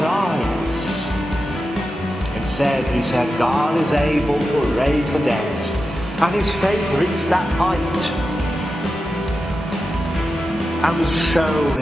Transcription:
Already playing: B2 F#4
0.00 B2 F#3 B3 D4 F#4
0.20 B3 D4 F#4, tambourine
0.31 A2, tambourine
0.41 E4, kick, crash
0.65 B2, kick, tambourine
0.85 B1 F#3 D4, snare, tambourine, crash
0.89 B3 D4 F#4
1.10 F#2 B3 D4 F#4, kick, tambourine
1.21 snare
1.31 B1 B2 F#3 B3 D4, kick, crash
1.35 D4 F#4
1.43 snare
1.54 F#2 D4 E4 F#4, tambourine
1.58 B3
1.75 B1 B2 F#3 B3 F#4, snare, tambourine, crash
1.79 D4 F#4
1.88 tambourine
1.98 F#2 D4 F#4, tambourine
2.03 B3
2.10 tambourine
2.21 kick, crash
2.32 B1
2.43 kick, tambourine
2.64 F#3 B3 D4, snare, tambourine, crash
2.68 F#4
2.75 D2, tambourine
2.86 A1 A2 E3 A3 C#4 E4, kick, tambourine
3.09 A1 A2 E3 A3 C#4 E4, crash
3.20 snare
3.30 C#4 E4, tambourine
3.34 A3
3.42 F#1
3.53 A2 E3 A3 C#4 E4, snare, tambourine, crash
3.74 A3 C#4 E4, tambourine
3.86 F#2, tambourine
3.97 E4, kick, crash
4.19 A2, kick, tambourine
4.40 A1 E3 A3 C#4 E4, snare, tambourine, crash
4.54 tambourine
4.61 E2 A3 C#4 E4, kick, tambourine
4.83 A1 A2 E3 A3 C#4 E4, kick, crash
4.87 tambourine
4.98 tambourine
5.06 E2 A3 C#4 E4, tambourine
5.29 A1 A2 E3 A3 C#4 E4 G4, snare, tambourine, crash
5.52 E2 A3 C#4 E4
5.63 tambourine
5.75 kick, crash
5.85 A1
5.96 kick, tambourine
6.08 tambourine
6.18 E3 A3 C#4 E4, snare, tambourine, crash
6.29 C#2, tambourine
6.40 E1 E3 G3 B3 E4, kick, tambourine, crash
6.52 snare
6.61 E1 E2 B2 E3 G3 B3 G4, crash
6.66 E4
6.74 snare
6.84 B3 E4 G4, tambourine
6.88 G3
6.95 C#2
7.06 E2 E3 G3 B3 E4, snare, tambourine, crash
7.29 G3 B3 D4 E4, tambourine
7.39 C#2
7.50 E4, kick, crash
7.72 E2, kick, tambourine
7.94 E1 E3 G3 B3 D4 E4, snare, tambourine, crash
8.17 B1 G3 B3 E4, kick, tambourine
8.29 snare
8.38 E1 E2 B2 E3 G3 B3 D4 E4, kick, crash
8.51 snare
8.60 B1 G3 B3 E4, tambourine
8.82 E1 E3 G3 B3 E4, snare, tambourine, crash
8.86 G4
9.05 B1 G3 B3 E4, tambourine
9.18 tambourine
9.28 kick, crash
9.39 E1
9.49 kick, tambourine
9.71 E3 G3 B3 E4, snare, tambourine, crash
9.82 G1, tambourine
9.92 E2 G3 B3 E4, kick, tambourine
10.05 snare
10.15 E1 E2 B2 E3 G3 B3 E4, kick, crash
10.19 E4
10.36 G3 B3 E4, tambourine
10.48 C#2
10.58 E2 E3 G3 B3 E4, snare, tambourine, crash
10.70 tambourine
10.79 B3 D4 E4, tambourine
10.83 G3
10.91 C#2, tambourine
11.02 E4, kick, crash
11.24 E2, kick, tambourine
11.45 E1 E3 G3 E4, snare, tambourine, crash
11.49 B3 E4
11.67 B1 B3 E4, kick, tambourine
11.71 G3

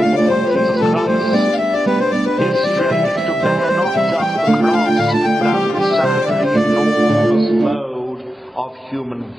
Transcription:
0.01 D3 A3 D4 F4 F5
0.15 A3 D4 F4 D5
0.20 D3 D5
0.26 F2 C3 F3 G3 A3 C5
0.30 G4
0.43 F3 G3 A3 G4 B4
0.49 B4 C5
0.54 F3 G3 A3 G4 C5
0.70 F3 G3 A3 G4 B4
0.76 A4 B4
0.81 F2 C3 F3 G3 A3 G4 A4
0.95 F3 G3 A3 G4 A4
1.05 F3 G3 A3 G4 C5
1.21 F3 G3 A3 G4
1.32 G3 B3 D4 G4 D5
1.47 B3 D4 G4
1.53 F5
1.58 G3 B3 D4 E5
1.62 G4
1.73 B3 D4 G4 D5
1.85 G3 B3 D4 G4 B4
2.00 B3 D4 G4 C5
2.11 G3 B3 D4 G4 D5
2.25 D4 G4 B4
2.30 B3
2.37 C3 E3 G3 C4 G4 C5
2.53 G3 C4 G4 C5
2.63 E3 G3 C4 G4 D5
2.78 G3 C4 G4 C5
2.90 C3 E3 G3 C4 G4 E5
3.03 G3 C4 G4 D5
3.15 E3 G3 C4 G4 E5
3.30 G3 C4 G4
3.40 C3 E3 G3 C4 G4 C5
3.57 G3 C4 G4
3.61 B4
3.67 E3 G3 C4 C5
3.71 G4
3.82 C4 G4 G5
3.87 G3
3.93 C3 E3 G3 C4 G4 E5
4.08 G3 C4 G4
4.13 F5
4.19 E3 G3 C4 G4 G5
4.35 G3 C4 G4 E5
4.44 D2 A2 D3 A3 F5
4.48 D4 F4
4.60 D3 A3 D4 F4 G5
4.71 D3 A3 D4 F4 F5
4.86 D3 A3 D4 F4 G5
4.97 D2 A2 D3 A3 D4 F4 F5
5.08 A5 B5
5.12 D3 A3 D4 F4 A5
5.22 D3 A3 D4 G5
5.27 F4
5.38 D3 A3 D4 F4 F5
5.48 C3 E3 G4
5.52 G3 C4 G4
5.65 G3 C4 F4 G4
5.72 E3 F4 G4
5.77 G3 C4 G4
5.90 C4 G4 E5
5.94 G3
6.02 C3 E3 G3 C4 G4 C5
6.17 G3 C4 G4
6.22 D5
6.28 E3 G3 C4 G4 E5
6.39 D5
6.43 G3 C4 G4 C5
6.53 D2 A2 D3 A3 D4 F4 D5
6.69 D3 A3 D4 F4
6.80 D3 A3 D4 F4
6.96 D3 A3 D4 F4
7.08 D2 A2 D3 A3 D4 F4
7.23 D3 A3 D4 F4
7.33 D3 A3 D4 F4
7.47 D3 A3 D4 F4
7.60 D2 A2 D3 A3 D4 F4

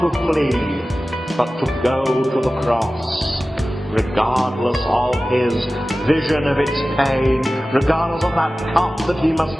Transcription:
Already playing: D3 A3 D4 F#4 A4
0.13 D2 D5, kick, closed hi-hat
0.33 closed hi-hat
0.50 E2 E3 B3 E4 G4 D5, kick, closed hi-hat
0.54 B4
0.89 E2 B3 E4 G4 D5, kick, closed hi-hat
1.08 closed hi-hat
1.13 B4
1.27 E3 D4, snare, closed hi-hat
1.47 closed hi-hat
1.66 E2 B3 E4 G4 D5, kick, closed hi-hat
1.85 closed hi-hat
2.05 D3 A3 E4 F#4 C#5 D5, snare, closed hi-hat
2.13 D5
2.24 closed hi-hat
2.43 D2 E4, closed hi-hat, high tom
2.62 closed hi-hat, high tom
2.82 E2 F#4, closed hi-hat, mid tom
3.03 closed hi-hat
3.21 F#1 E4, closed hi-hat, floor tom
3.41 closed hi-hat, floor tom
3.58 G1 G3 B3 F#4 A4, kick, closed hi-hat
3.78 F#4
3.98 G1 B3, kick, closed hi-hat
4.18 F#4
4.36 G2 B3, snare, closed hi-hat
4.56 A4
4.74 G1 F#4 C#5, kick, closed hi-hat
4.93 B3
5.12 G2 G3 B4, kick, closed hi-hat
5.33 F#4
5.50 G1 G3 B3 F#4 A4, closed hi-hat
5.70 F#4, closed hi-hat
5.89 G1 B3 B4, snare, closed hi-hat
6.09 A4
6.29 G1 F#4, closed hi-hat
6.48 B3
6.65 A1 A2 G3 B3 E4 A4 C5, closed hi-hat
6.73 C4
6.86 C4
7.05 A1 G3, closed hi-hat
7.25 C4, kick
7.43 A2 G3 A4, snare, closed hi-hat
7.64 E4
7.81 A1 C4, kick, closed hi-hat
8.03 G3
8.21 A2 A4, kick, closed hi-hat
8.41 C4
8.58 A1 G3 B3 E4 A4, closed hi-hat
8.66 C4
8.78 C4, closed hi-hat
8.98 B1 G3, snare, closed hi-hat
9.17 E4
9.36 F#1 C4, closed hi-hat

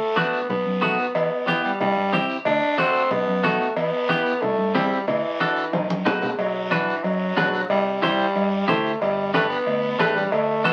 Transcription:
Already playing: A3
0.16 A3 B3 D4 F#4, high conga, short guiro
0.33 short guiro
0.49 B1 B3, high conga, low conga, long guiro
0.66 F#2
0.81 B1 A3 B3 D#4 F#4, high conga, short guiro
0.99 B3, short guiro
1.15 E2 B3, cowbell, high conga, long guiro
1.47 B3 E4 G4, cowbell, high conga, short guiro
1.64 G3, short guiro
1.80 C2 G3, cowbell, high conga, low conga, long guiro
1.97 G2
2.12 C2 C4 E4 G4, cowbell, high conga, short guiro
2.29 short guiro
2.45 D2 D4, cowbell, high conga, low conga, long guiro
2.78 A3 C4 D4 F#4, cowbell, high conga, short guiro
2.94 short guiro
3.10 B1 B3, cowbell, high conga, low conga, long guiro
3.28 F#2
3.43 B1 A3 B3 D#4 F#4, cowbell, high conga, short guiro
3.60 short guiro
3.76 E2 B3, cowbell, high conga, long guiro
4.09 B3 E4 G4, cowbell, high conga, short guiro
4.26 short guiro
4.42 C2 A3, cowbell, high conga, low conga, long guiro
4.58 G2
4.75 C2 G3 C4 E4 G4, cowbell, high conga, low timbale, short guiro
4.92 short guiro
5.07 D2 E3, cowbell, high conga, low conga, long guiro
5.40 D4 F#4 A4, cowbell, high conga, short guiro
5.56 short guiro
5.73 B1 D#3, cowbell, high conga, high timbale, long guiro
5.89 F#2, high conga
6.05 B1 D#3 D#4 F#4 B4, cowbell, low conga, low timbale, short guiro
6.22 low conga, low timbale, short guiro
6.38 B1 F#3, cowbell, long guiro
6.71 E3 D4 F#4 B4, cowbell, high conga, short guiro
6.88 short guiro
7.04 F#2 F#3, cowbell, long guiro
7.37 B1 D4 F#4 B4, cowbell, high conga, low timbale, short guiro
7.53 short guiro
7.70 C2 G3, cowbell, long guiro
8.02 G3 E4 G4 C5, cowbell, high conga, short guiro
8.19 short guiro
8.35 G2, cowbell, long guiro
8.68 D2 A3 E4 G4 C5, cowbell, high conga, low conga, short guiro
8.85 short guiro
9.01 G1 G3, cowbell, long guiro
9.34 A3 D4 G4 B4, cowbell, high conga, short guiro
9.50 B3, short guiro
9.67 D2, cowbell, long guiro
9.99 A1 A3 D4 G4 B4, cowbell, high conga, low timbale, short guiro
10.16 G3, short guiro
10.32 D2 A3, cowbell, long guiro
10.64 B3 D4 F#4 A4, cowbell, high conga, short guiro

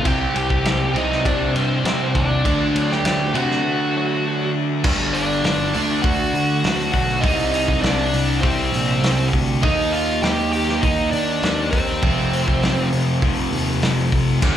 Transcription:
0.04 C2 C3 G3 C4 G4 G5, kick, ride
0.34 C2 G3 G4 G5, ride
0.50 kick
0.65 C2 C4, snare, ride
0.94 C2 C3 G3 C4 D#4 D#5, ride
1.12 snare
1.25 C2 C4 D4 D5, kick, ride
1.55 G2 G3 C4 C5, ride
1.84 C3 C4, snare, ride
2.15 D#2 C3 D4 D5, kick, ride
2.44 D2 D3 A3 D4, kick, ride
2.74 D2 F#3, ride
2.91 G4 G5, snare
3.04 D2 A3, snare, ride
3.33 C3 D3 A3 D4 F#4 F#5, ride
3.51 snare
3.64 A3
3.94 F#3
4.24 A3
4.54 D3
4.84 G1 G2 D3 G3, kick, crash
5.14 D4 D5, open hi-hat
5.44 G1, snare, open hi-hat
5.74 D2 D3 A3 D4, open hi-hat
6.02 D2 F#4 F#5, kick, open hi-hat
6.33 D3, open hi-hat
6.64 D2, snare, open hi-hat
6.92 B1 D3 A3 D4 F#4 F#5, kick, open hi-hat
7.21 C2 C3 G3 D#4 D#5, kick, open hi-hat
7.25 C4
7.51 D#4 D#5, open hi-hat
7.68 kick
7.82 C2 D4 D5, snare, open hi-hat
8.13 C2, open hi-hat
8.41 C2 C3 G3 C4 C5, kick, open hi-hat
8.45 C4
8.72 A#1, open hi-hat
9.02 C2, snare, open hi-hat
9.33 D2, kick, open hi-hat
9.62 D#2 D#3 A#3 D#4 D#5, kick, open hi-hat
9.92 F4 F5, open hi-hat
10.22 D#2 G4 G5, snare, open hi-hat
10.52 G4 G5, open hi-hat
10.69 snare
10.81 D#2 D#3 A#3 D#4 D#5, kick, open hi-hat
11.11 D#3 D4 D5, open hi-hat
11.42 D#2, snare, open hi-hat
11.71 D#2 C4 C5, kick, open hi-hat
12.02 F1 F2 C3 F3, kick, open hi-hat
12.33 open hi-hat
12.48 kick
12.61 F1, snare, open hi-hat
12.92 F1, open hi-hat
13.22 F1 F2 C3 F3, kick, open hi-hat
13.51 D#2, open hi-hat
13.82 F1, snare, open hi-hat
14.12 F1, kick, open hi-hat
14.42 G1 G2 D3 G3, kick, crash

